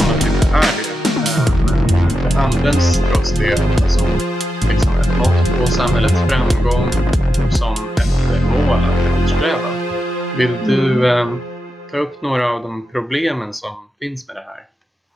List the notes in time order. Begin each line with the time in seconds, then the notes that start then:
Already playing: D#1 D#3 D#4 F#4 A#4
0.21 F#1, closed hi-hat, crash
0.42 F1, kick, closed hi-hat
0.63 snare, clap, closed hi-hat, crash
0.84 closed hi-hat
1.05 snare, closed hi-hat, high tom, crash
1.16 high tom
1.26 open hi-hat
1.37 mid tom
1.47 F1 F3 F4 G#4 C5, kick, closed hi-hat, impact
1.68 closed hi-hat
1.89 F2, closed hi-hat
2.10 F1, closed hi-hat
2.31 closed hi-hat
2.52 F1, closed hi-hat
2.73 F2, closed hi-hat
2.94 F1, closed hi-hat
3.15 kick, closed hi-hat
3.36 closed hi-hat
3.57 G#1, closed hi-hat
3.78 F1, kick, closed hi-hat
3.99 closed hi-hat
4.20 closed hi-hat
4.41 closed hi-hat
4.62 G#1, closed hi-hat
4.83 F1, kick, closed hi-hat
5.04 closed hi-hat
5.24 F2, closed hi-hat
5.45 F1, closed hi-hat
5.66 closed hi-hat
5.87 F1, closed hi-hat
6.08 F2, closed hi-hat
6.29 F1, closed hi-hat
6.50 kick, closed hi-hat
6.71 closed hi-hat
6.92 G#1, closed hi-hat
7.13 F1, kick, closed hi-hat
7.34 F1, closed hi-hat
7.55 kick, closed hi-hat
7.76 closed hi-hat
7.97 F1 F3 F4 G#4 C5, kick, crash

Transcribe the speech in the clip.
om att det inte är det. Eh, men det används trots det ofta som liksom ett mått på samhällets framgång och som ett eh, mål att eftersträva. Vill du eh, ta upp några av de problemen som finns med det här?